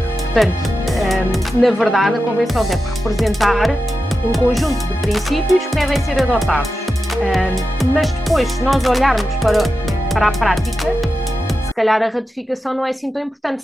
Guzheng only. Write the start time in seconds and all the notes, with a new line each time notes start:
Already playing: G3 G#3 A#3 C4 D#4 F4
0.19 D#4
0.42 C4
0.65 F4
1.00 D#4
1.80 C4
2.04 A#3
2.27 G#3
2.50 G3
2.85 G#3
3.42 A#3
3.65 C4
3.88 D#4
4.11 C4
4.34 F4
4.70 D#4
5.26 C4
5.50 D#4
5.96 F4
6.19 G3
6.54 G#3
7.11 A#3
7.34 C4
7.57 D#4
7.80 C4
8.03 F4
8.39 D#4
9.19 C4
9.42 A#3
9.65 G#3
9.88 G3
10.23 G#3
10.80 A#3
11.03 C4
11.26 D#4
11.49 C4